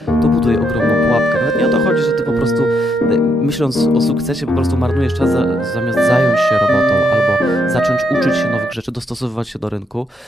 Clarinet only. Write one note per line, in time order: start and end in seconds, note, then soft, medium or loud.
0.43 0.64 G#4 medium
0.62 0.82 C5 medium
0.80 1.37 D5 loud
1.36 1.92 C5 loud
1.90 2.25 A#4 medium
2.26 3.33 A#4 medium
4.84 5.18 G#4 medium
5.20 5.60 A#4 medium
5.59 5.95 C5 medium
5.97 6.35 D5 loud
6.34 6.70 D#5 loud
6.68 7.44 D5 loud
7.43 7.49 C5 medium
7.47 7.57 A#4 medium
7.56 7.77 C5 medium
7.77 8.11 D#5 medium
8.14 8.23 D5 medium
8.21 8.30 C5 medium
8.29 8.69 D5 medium